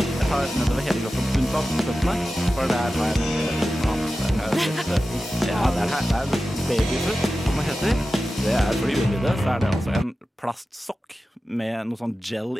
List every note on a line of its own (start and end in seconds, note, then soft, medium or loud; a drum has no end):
0.00 0.18 F1 medium
0.00 snare loud
0.22 0.42 F1 loud
0.22 kick medium
0.22 snare soft
0.22 open hi-hat medium
0.45 open hi-hat medium
0.56 0.76 D2 loud
0.67 kick medium
0.67 open hi-hat medium
0.90 1.00 A#1 loud
0.90 snare loud
0.90 open hi-hat loud
1.12 1.62 C2 loud
1.12 open hi-hat medium
1.35 kick loud
1.35 open hi-hat medium
1.57 open hi-hat medium
1.70 1.99 D#2 medium
1.79 snare loud
1.79 open hi-hat medium
2.02 2.23 F2 loud
2.02 kick medium
2.02 open hi-hat medium
2.25 open hi-hat medium
2.36 2.47 F2 loud
2.47 kick medium
2.47 open hi-hat medium
2.61 2.70 F2 medium
2.70 2.91 F2 medium
2.70 snare loud
2.70 open hi-hat medium
2.93 3.14 D#2 medium
2.93 open hi-hat medium
3.15 3.46 D#2 medium
3.15 kick loud
3.15 crash loud
3.39 open hi-hat medium
3.50 3.80 D#2 medium
3.62 snare loud
3.62 open hi-hat medium
3.84 4.04 D#2 loud
3.84 kick medium
3.84 snare soft
3.84 open hi-hat medium
4.07 open hi-hat medium
4.18 4.38 C2 loud
4.29 kick loud
4.29 open hi-hat medium
4.52 4.72 D#3 loud
4.52 snare loud
4.52 open hi-hat medium
4.74 open hi-hat medium
4.86 4.96 F2 medium
4.96 5.17 A#1 loud
4.96 kick loud
4.96 open hi-hat medium
5.19 open hi-hat medium
5.32 5.61 A#1 medium
5.42 snare loud
5.42 open hi-hat medium
5.64 5.85 F2 loud
5.64 kick medium
5.64 open hi-hat medium
5.88 open hi-hat medium
6.00 6.09 A#1 loud
6.09 kick medium
6.09 open hi-hat medium
6.22 6.52 G1 medium
6.33 snare loud
6.33 open hi-hat medium
6.56 6.67 F1 loud
6.56 open hi-hat medium
6.79 7.09 F1 loud
6.79 kick loud
6.79 crash loud
7.01 open hi-hat medium
7.12 7.42 F1 medium
7.24 snare loud
7.24 open hi-hat medium
7.46 7.66 F1 loud
7.46 kick medium
7.46 open hi-hat medium
7.69 open hi-hat medium
7.81 8.01 D2 loud
7.91 kick medium
7.91 open hi-hat medium
8.13 8.25 A#1 loud
8.13 snare loud
8.13 open hi-hat medium
8.37 8.87 C2 loud
8.37 open hi-hat medium
8.59 kick loud
8.59 snare medium
8.71 snare medium
8.94 9.24 C2 medium
8.94 snare medium
9.04 high tom medium
9.27 9.48 C2 loud
9.27 high tom medium
9.38 mid tom medium
9.61 9.72 C2 loud
9.61 mid tom medium
9.72 mid tom loud
9.85 10.03 C2 medium
9.95 mid tom loud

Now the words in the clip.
jeg tar nedover hele kroppen, unntatt føttene, for der har jeg nemlig gjort noe annet. Der har jeg brukt, øh, ja, der har, der har jeg brukt babyfoot, som det heter. Det er For de uinnvidde så er det altså en plastsokk med noe sånn gel